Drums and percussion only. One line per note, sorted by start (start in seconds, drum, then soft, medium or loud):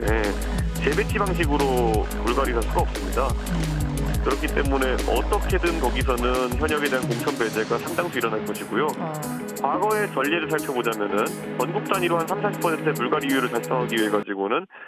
0.08 kick loud
0.08 closed hi-hat medium
0.08 ride medium
0.08 cabasa medium
0.17 snare soft
0.25 snare loud
0.25 closed hi-hat medium
0.25 open hi-hat medium
0.33 cross-stick soft
0.33 snare soft
0.42 closed hi-hat medium
0.42 ride medium
0.42 cabasa medium
0.58 kick loud
0.58 closed hi-hat medium
0.58 ride medium
0.67 snare soft
0.76 snare loud
0.76 closed hi-hat medium
0.76 ride medium
0.76 cabasa medium
0.84 snare loud
0.84 ride medium
0.92 snare loud
0.92 closed hi-hat medium
0.92 ride medium
1.01 cross-stick soft
1.01 snare loud
1.01 ride medium
1.09 kick medium
1.09 closed hi-hat medium
1.09 ride medium
1.09 cabasa medium
1.19 ride soft
1.26 closed hi-hat medium
1.26 ride medium
1.35 snare soft
1.35 cabasa soft
1.43 kick loud
1.43 closed hi-hat medium
1.43 ride medium
1.43 cabasa medium
1.52 cross-stick soft
1.52 snare soft
1.60 snare loud
1.60 closed hi-hat medium
1.60 ride medium
1.69 snare medium
1.69 ride medium
1.69 cabasa soft
1.73 snare medium
1.73 ride medium
1.77 closed hi-hat medium
1.77 ride medium
1.77 cabasa medium
1.86 snare soft
1.94 kick loud
1.94 closed hi-hat medium
1.94 ride medium
2.02 snare soft
2.11 closed hi-hat medium
2.11 ride medium
2.11 cabasa medium
2.28 snare loud
2.28 closed hi-hat medium
2.28 ride medium
2.37 cross-stick soft
2.45 closed hi-hat medium
2.45 ride medium
2.45 cabasa medium
2.62 closed hi-hat medium
2.62 ride medium
2.70 cabasa soft
2.79 kick loud
2.79 closed hi-hat medium
2.79 ride medium
2.79 cabasa medium
2.87 snare soft
2.95 snare loud
2.95 closed hi-hat medium
2.95 open hi-hat medium
3.04 cross-stick soft
3.04 snare soft
3.13 closed hi-hat medium
3.13 ride medium
3.13 cabasa medium
3.30 kick loud
3.30 closed hi-hat medium
3.30 ride medium
3.37 snare soft
3.46 snare medium
3.46 closed hi-hat medium
3.46 ride medium
3.46 cabasa medium
3.54 snare medium
3.54 ride medium
3.59 snare medium
3.59 ride medium
3.63 snare loud
3.63 closed hi-hat medium
3.63 ride medium
3.72 cross-stick soft
3.81 kick medium
3.81 closed hi-hat medium
3.81 ride medium
3.81 cabasa medium
3.89 ride soft
3.97 closed hi-hat medium
3.97 ride medium
4.06 snare soft
4.06 cabasa soft
4.14 kick loud
4.14 closed hi-hat medium
4.14 ride medium
4.14 cabasa medium
4.23 cross-stick soft
4.23 snare soft
4.31 snare loud
4.31 closed hi-hat medium
4.31 ride medium
4.40 snare medium
4.40 cabasa soft
4.48 closed hi-hat medium
4.48 ride medium
4.48 cabasa medium
4.56 snare soft
4.65 kick loud
4.65 closed hi-hat loud
4.65 ride medium
4.74 snare medium
4.82 closed hi-hat medium
4.82 ride medium
4.82 cabasa medium
4.99 snare loud
4.99 closed hi-hat medium
4.99 ride medium
5.08 cross-stick soft
5.16 closed hi-hat medium
5.16 ride medium
5.16 cabasa medium
5.33 closed hi-hat loud
5.33 ride medium
5.42 cabasa soft
5.50 kick loud
5.50 closed hi-hat medium
5.50 ride medium
5.50 cabasa medium
5.58 snare soft
5.67 snare loud
5.67 closed hi-hat loud
5.67 open hi-hat medium
5.76 cross-stick soft
5.76 snare soft
5.84 snare loud
5.84 closed hi-hat medium
5.84 ride medium
5.84 cabasa medium
6.01 kick loud
6.01 closed hi-hat loud
6.01 ride medium
6.09 cross-stick medium
6.09 cabasa soft
6.18 closed hi-hat medium
6.18 ride medium
6.18 cabasa medium
6.35 snare loud
6.35 closed hi-hat loud
6.35 ride medium
6.43 cross-stick soft
6.43 snare loud
6.43 ride medium
6.43 cabasa soft
6.52 kick medium
6.52 closed hi-hat medium
6.52 ride medium
6.52 cabasa medium
6.61 ride soft
6.68 snare loud
6.68 closed hi-hat loud
6.68 ride medium
6.77 cross-stick medium
6.77 snare soft
6.77 closed hi-hat soft
6.77 cabasa soft
6.86 snare medium
6.86 snare loud
6.86 closed hi-hat medium
6.86 ride medium
6.86 cabasa medium
6.94 snare loud
6.94 closed hi-hat soft
6.94 ride medium
6.98 snare medium
6.98 ride medium
7.02 snare loud
7.02 closed hi-hat loud
7.02 mid tom medium
7.02 ride medium
7.11 snare medium
7.11 cabasa soft
7.19 snare loud
7.19 closed hi-hat medium
7.19 ride medium
7.19 cabasa medium
7.27 snare soft
7.27 snare medium
7.27 closed hi-hat soft
7.36 ride medium
7.36 crash medium
7.45 snare soft
7.53 ride medium
7.53 cabasa medium
7.71 ride medium
7.79 cabasa soft
7.87 open hi-hat medium
7.87 ride medium
7.87 cabasa medium
8.04 ride medium
8.13 cabasa soft
8.21 ride medium
8.21 cabasa medium
8.29 snare soft
8.38 open hi-hat medium
8.47 snare soft
8.47 cabasa soft
8.55 open hi-hat medium
8.55 ride medium
8.55 cabasa medium
8.72 ride medium
8.81 snare soft
8.89 snare medium
8.89 ride medium
8.89 cabasa medium
8.97 snare medium
8.97 ride medium
9.02 snare medium
9.02 ride medium
9.06 ride medium
9.14 cabasa soft
9.23 open hi-hat medium
9.23 ride medium
9.23 cabasa medium
9.31 ride soft
9.40 ride medium
9.48 snare soft
9.48 cabasa soft
9.57 ride medium
9.57 cabasa medium
9.65 snare soft
9.74 ride medium
9.82 snare medium
9.82 cabasa soft
9.91 open hi-hat medium
9.91 ride medium
9.91 cabasa medium
9.99 snare medium
10.07 ride medium
10.17 snare medium
10.25 ride medium
10.25 cabasa medium
10.43 ride medium
10.50 cabasa soft
10.58 open hi-hat medium
10.58 ride medium
10.58 cabasa medium
10.76 ride medium
10.84 cabasa soft
10.93 ride medium
10.93 cabasa medium
11.01 snare soft
11.09 open hi-hat medium
11.18 snare soft
11.18 cabasa soft
11.26 open hi-hat medium
11.26 ride medium
11.26 cabasa medium
11.43 ride medium
11.51 snare soft
11.60 snare medium
11.60 ride medium
11.60 cabasa medium
11.69 snare medium
11.69 ride medium
11.77 snare loud
11.77 ride medium
11.85 snare loud
11.85 ride medium
11.85 cabasa soft
11.94 open hi-hat medium
11.94 ride medium
11.94 cabasa medium
12.03 ride soft
12.11 ride medium
12.20 snare soft
12.20 cabasa soft
12.28 ride medium
12.28 cabasa medium
12.37 snare soft
12.45 snare loud
12.45 ride medium
12.53 snare medium
12.53 ride medium
12.53 cabasa soft
12.58 snare medium
12.58 ride medium
12.62 open hi-hat medium
12.62 ride medium
12.62 cabasa medium
12.70 snare medium
12.79 ride medium
12.88 snare soft
12.96 ride medium
12.96 cabasa medium
13.13 ride medium
13.21 cabasa soft
13.30 open hi-hat medium
13.30 ride medium
13.30 cabasa medium
13.47 ride medium
13.55 cabasa soft
13.64 ride medium
13.64 cabasa medium
13.73 snare soft
13.81 open hi-hat medium
13.89 snare soft
13.89 cabasa soft
13.98 open hi-hat medium
13.98 ride medium
13.98 cabasa medium
14.14 ride medium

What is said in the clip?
음. 재배치 방식으로 물갈이 할 수가 없습니다. 음. 그렇기 때문에 어떻게든 거기서는 현역에 대한 공천 배제가 상당수 일어날 것이고요. 아, 과거의 전례를 살펴보자면은 전국 단위로 한 3, 40%의 물갈이율을 달성하기 위해 가지고는